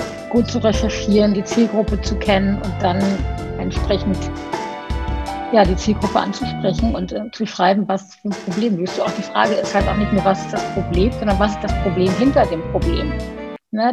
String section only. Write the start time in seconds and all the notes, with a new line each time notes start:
Already playing: B3 G4 D5
0.74 C4 A4 E5
2.25 C4 A4 F5
3.75 D4 B4 F#5
9.80 F4 F5
10.36 D#4 D#5
10.55 D4 D5
10.93 C4 C5
11.31 D#4 D#5
11.68 D4 D5
12.06 C4 C5
12.81 E4 E5
13.38 D4 D5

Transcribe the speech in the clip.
gut zu recherchieren, die Zielgruppe zu kennen und dann entsprechend ja, die Zielgruppe anzusprechen und äh, zu schreiben, was für ein Problem löst du. Auch die Frage ist halt auch nicht nur, was ist das Problem, sondern was ist das Problem hinter dem Problem. Ne?